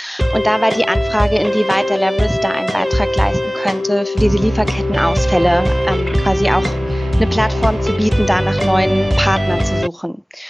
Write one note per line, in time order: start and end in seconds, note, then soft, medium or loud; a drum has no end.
0.20 0.34 C3 medium
0.20 0.34 G3 medium
0.20 0.34 C4 medium
0.20 0.33 E4 medium
0.20 0.32 G4 medium
0.20 0.72 C5 medium
0.20 kick medium
0.20 closed hi-hat medium
0.34 0.46 C4 soft
0.34 0.46 E4 soft
0.34 0.46 G4 soft
0.46 0.70 G3 soft
0.46 0.71 C4 soft
0.46 0.71 E4 soft
0.46 0.72 G4 soft
0.70 0.96 C3 medium
0.70 0.93 G3 medium
0.70 0.94 C4 medium
0.70 0.95 E4 medium
0.70 0.96 G4 medium
0.70 1.21 E5 medium
0.70 cross-stick medium
0.70 closed hi-hat medium
0.94 1.07 G3 soft
0.94 1.08 C4 soft
0.94 1.07 E4 medium
0.94 1.05 G4 soft
0.94 kick medium
1.07 1.33 C4 soft
1.07 1.32 E4 soft
1.07 1.31 G4 soft
1.20 1.47 D5 medium
1.20 kick medium
1.20 closed hi-hat medium
1.32 1.44 C4 soft
1.32 1.46 E4 soft
1.32 1.45 G4 soft
1.44 1.57 G3 soft
1.44 1.58 C4 soft
1.44 1.57 E4 medium
1.44 1.56 G4 medium
1.44 1.96 C5 medium
1.57 1.70 C4 soft
1.57 1.70 E4 soft
1.57 1.70 G4 soft
1.69 1.95 C3 medium
1.69 1.92 G3 medium
1.69 1.93 C4 medium
1.69 1.94 E4 medium
1.69 1.95 G4 medium
1.69 cross-stick medium
1.69 closed hi-hat soft
1.93 2.18 G3 soft
1.93 2.18 C4 soft
1.93 2.19 E4 soft
1.93 2.19 G4 soft
1.93 2.20 D5 medium
2.18 2.31 C3 medium
2.18 2.32 G3 medium
2.18 2.32 C4 medium
2.18 2.31 E4 medium
2.18 2.29 G4 medium
2.18 2.66 E5 medium
2.18 kick medium
2.18 closed hi-hat medium
2.30 2.42 C4 soft
2.30 2.42 E4 soft
2.30 2.44 G4 soft
2.42 2.68 G3 soft
2.42 2.68 C4 soft
2.42 2.69 E4 soft
2.42 2.69 G4 medium
2.68 2.94 C3 medium
2.68 2.92 G3 medium
2.68 2.93 C4 medium
2.68 2.93 E4 medium
2.68 2.95 G4 medium
2.68 3.65 C5 medium
2.68 cross-stick medium
2.68 closed hi-hat medium
2.93 3.06 G3 soft
2.93 3.05 C4 soft
2.93 3.05 E4 medium
2.93 3.03 G4 medium
2.93 kick medium
3.04 3.31 C4 soft
3.04 3.30 E4 soft
3.04 3.29 G4 soft
3.18 kick loud
3.18 closed hi-hat medium
3.30 3.42 C4 soft
3.30 3.43 E4 soft
3.30 3.43 G4 soft
3.42 3.55 G3 medium
3.42 3.56 C4 medium
3.42 3.54 E4 medium
3.42 3.52 G4 medium
3.54 3.67 E4 soft
3.54 3.67 G4 soft
3.58 3.67 C4 soft
3.66 3.92 C3 medium
3.66 3.91 G3 medium
3.66 3.92 C4 medium
3.66 3.92 E4 medium
3.66 3.93 G4 medium
3.66 cross-stick medium
3.66 closed hi-hat soft
3.92 4.15 G3 medium
3.92 4.16 C4 medium
3.92 4.16 E4 medium
3.92 4.17 G4 medium
4.16 4.40 C2 medium
4.16 4.42 C3 medium
4.16 4.39 G3 medium
4.16 4.41 C4 medium
4.16 4.42 E4 medium
4.16 4.42 G4 medium
4.16 kick medium
4.16 closed hi-hat medium
4.41 4.65 C2 medium
4.41 4.67 E3 medium
4.41 4.65 G3 soft
4.41 4.65 C4 medium
4.41 4.65 E4 medium
4.41 4.66 G4 medium
4.65 4.90 C2 medium
4.65 4.91 C3 medium
4.65 5.64 E3 medium
4.65 4.89 G3 medium
4.65 4.90 C4 medium
4.65 4.91 E4 medium
4.65 4.92 G4 medium
4.65 cross-stick loud
4.65 closed hi-hat medium
4.90 5.15 C2 medium
4.90 5.03 G3 soft
4.90 5.04 C4 soft
4.90 5.04 E4 medium
4.90 5.03 G4 soft
4.95 5.18 D5 medium
5.04 5.30 C4 soft
5.04 5.28 E4 soft
5.04 5.27 G4 soft
5.15 5.39 C2 medium
5.15 7.14 G4 medium
5.15 5.94 C5 medium
5.15 kick loud
5.15 closed hi-hat medium
5.28 5.39 C4 soft
5.28 5.41 E4 soft
5.28 5.41 G4 soft
5.40 5.64 C2 medium
5.40 5.53 G3 soft
5.40 5.52 C4 soft
5.40 5.51 E4 soft
5.40 5.49 G4 medium
5.51 5.65 C4 soft
5.51 5.65 E4 soft
5.51 5.65 G4 soft
5.65 5.88 C2 medium
5.65 5.90 C3 medium
5.65 6.40 E3 medium
5.65 5.89 G3 medium
5.65 5.90 C4 medium
5.65 5.90 E4 medium
5.65 5.91 G4 medium
5.65 kick medium
5.65 cross-stick medium
5.65 closed hi-hat soft
5.89 6.13 C2 medium
5.89 6.14 G3 soft
5.89 6.14 C4 medium
5.89 6.14 E4 medium
5.89 5.98 A4 medium
5.93 6.15 G4 medium
6.14 6.38 C2 medium
6.14 6.40 C3 medium
6.14 6.38 G3 medium
6.14 6.40 C4 medium
6.14 6.40 E4 medium
6.14 6.61 G4 medium
6.14 6.41 G4 medium
6.14 kick medium
6.14 closed hi-hat medium
6.39 6.63 C2 medium
6.39 6.64 E3 medium
6.39 6.64 G3 soft
6.39 6.65 C4 soft
6.39 6.65 E4 soft
6.39 6.66 G4 medium
6.64 6.88 C2 medium
6.64 6.89 C3 medium
6.64 7.60 E3 medium
6.64 6.87 G3 medium
6.64 6.88 C4 medium
6.64 6.90 E4 medium
6.64 6.90 G4 medium
6.64 cross-stick loud
6.64 closed hi-hat medium
6.89 7.12 C2 medium
6.89 7.02 G3 medium
6.89 7.02 C4 medium
6.89 7.01 E4 medium
6.89 7.00 G4 medium
7.01 7.28 C4 soft
7.01 7.27 E4 soft
7.01 7.25 G4 soft
7.13 7.36 F2 medium
7.13 9.11 G4 medium
7.13 kick medium
7.13 closed hi-hat medium
7.26 7.39 C4 soft
7.26 7.40 E4 soft
7.26 7.39 G4 soft
7.39 7.62 C2 medium
7.39 7.52 G3 medium
7.39 7.52 C4 medium
7.39 7.53 E4 medium
7.39 7.51 G4 medium
7.52 7.64 C4 soft
7.52 7.64 E4 soft
7.52 7.64 G4 soft
7.62 7.86 C2 medium
7.62 7.89 C3 medium
7.62 8.12 E3 medium
7.62 7.88 G3 medium
7.62 7.89 C4 medium
7.62 7.89 E4 medium
7.62 kick medium
7.62 cross-stick medium
7.62 closed hi-hat soft
7.66 7.90 G4 medium
7.87 8.11 F#1 medium
7.87 8.14 G3 medium
7.87 7.94 A4 medium
7.91 8.14 C4 medium
7.91 8.14 E4 soft
7.91 8.14 G4 soft
8.11 8.35 G1 medium
8.11 8.38 G2 medium
8.11 8.38 D3 medium
8.11 8.38 G3 medium
8.11 8.38 B3 medium
8.11 8.39 D4 medium
8.11 8.59 B4 medium
8.11 kick medium
8.11 closed hi-hat medium
8.15 8.39 G4 medium
8.37 8.61 G1 medium
8.37 9.61 D3 medium
8.37 8.61 G3 medium
8.37 8.61 B3 soft
8.37 8.62 D4 medium
8.37 8.62 G4 medium
8.60 8.85 G1 medium
8.60 8.86 G2 medium
8.60 8.87 D3 medium
8.60 8.87 G3 medium
8.60 8.87 B3 medium
8.60 8.88 D4 medium
8.60 9.07 D5 medium
8.60 cross-stick loud
8.60 closed hi-hat medium
8.64 8.88 G4 medium
8.86 9.09 G1 medium
8.86 9.00 G3 soft
8.86 9.00 B3 medium
8.86 9.01 D4 soft
8.91 9.00 G4 medium
9.01 9.24 G3 soft
9.01 9.24 B3 soft
9.01 9.24 D4 soft
9.01 9.21 G4 soft
9.10 9.34 G1 medium
9.10 9.88 G4 medium
9.10 9.35 D5 medium
9.10 kick medium
9.10 closed hi-hat medium
9.22 9.34 G3 soft
9.22 9.35 B3 soft
9.22 9.37 D4 soft
9.22 9.36 G4 soft
9.35 9.59 G1 medium
9.35 9.48 G3 medium
9.35 9.49 B3 medium
9.35 9.48 D4 medium
9.35 9.46 G4 medium
9.35 9.59 E5 medium
9.48 9.58 G3 soft
9.48 9.59 B3 soft
9.48 9.59 D4 soft
9.48 9.60 G4 soft
9.59 9.83 G1 medium
9.59 9.85 D3 medium
9.59 9.84 G3 medium
9.59 9.85 B3 medium
9.59 9.85 D4 medium
9.59 9.86 G4 medium
9.59 9.83 E5 medium
9.59 kick medium
9.59 cross-stick medium
9.59 closed hi-hat medium
9.82 9.88 G1 medium
9.82 9.88 B3 medium
9.82 9.88 D5 medium